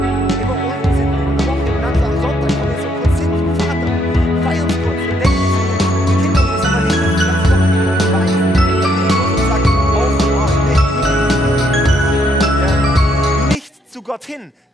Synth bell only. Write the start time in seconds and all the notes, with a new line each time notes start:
Already playing: E6
5.26 C#6
6.37 E6
6.65 F#6
6.93 G#6
7.20 F#6
8.58 E6
8.85 D6
9.11 C#6
9.67 C#6
10.78 E6
11.05 F#6
11.74 G#6
11.88 F#6
12.43 E6
12.84 D6
12.97 C#6